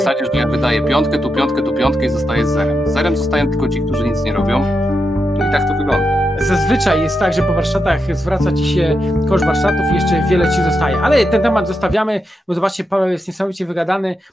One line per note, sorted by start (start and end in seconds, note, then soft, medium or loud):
0.00 0.29 C3 medium
0.00 0.30 G4 soft
0.00 0.35 C5 medium
0.00 0.35 D5 medium
0.33 1.81 D2 medium
0.33 2.32 D3 medium
0.33 1.38 D5 medium
0.84 2.32 A3 soft
1.34 2.33 D4 medium
1.34 2.40 C5 medium
1.84 2.32 D2 medium
2.35 2.83 D2 medium
2.35 4.36 D3 medium
2.35 3.40 D5 medium
2.86 3.34 D2 medium
2.86 4.36 A3 soft
3.36 3.86 A1 medium
3.36 4.36 D4 soft
3.89 4.36 F#1 medium
3.94 5.39 D5 medium
4.38 5.11 G1 loud
4.38 8.35 G3 medium
4.88 6.86 D4 medium
5.15 5.87 G1 medium
5.39 6.39 G4 medium
5.39 5.94 F#5 loud
5.90 6.38 G1 medium
5.90 7.86 A#4 medium
5.90 6.40 G5 loud
6.40 7.36 G1 medium
6.40 8.36 G4 medium
6.40 6.93 G5 loud
6.91 7.42 D#5 loud
7.40 7.87 A1 medium
7.40 8.16 D5 medium
7.90 8.37 C2 medium
8.39 9.11 D2 loud
8.39 11.93 D3 medium
8.90 10.86 A3 medium
9.15 9.86 D2 medium
9.39 11.35 D4 medium
9.39 9.70 F#5 loud
9.68 10.45 G5 loud
9.90 10.37 D2 loud
9.90 11.85 F#3 medium
10.39 11.85 D2 loud
10.39 11.93 A4 medium
10.44 10.95 F#5 loud
10.94 11.91 D5 medium
11.89 11.93 D2 medium